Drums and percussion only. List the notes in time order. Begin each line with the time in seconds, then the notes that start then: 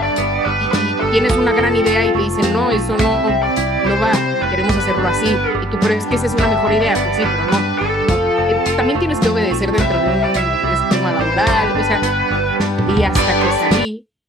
0.16 closed hi-hat
0.73 snare, closed hi-hat
1.29 kick, closed hi-hat
1.86 closed hi-hat
2.42 snare, closed hi-hat
2.99 kick, closed hi-hat
3.56 closed hi-hat
4.13 snare, closed hi-hat
4.69 kick, closed hi-hat
5.26 closed hi-hat
5.82 snare, closed hi-hat
6.38 kick, closed hi-hat
6.95 closed hi-hat
7.52 snare, closed hi-hat
8.09 kick, closed hi-hat
8.66 closed hi-hat
9.22 snare, closed hi-hat
9.78 kick, closed hi-hat
10.34 closed hi-hat
10.91 snare, closed hi-hat
11.47 kick, closed hi-hat
12.03 closed hi-hat
12.60 snare
12.78 mid tom
12.97 floor tom
13.15 kick, crash, shaker
13.59 shaker
13.71 snare, closed hi-hat, shaker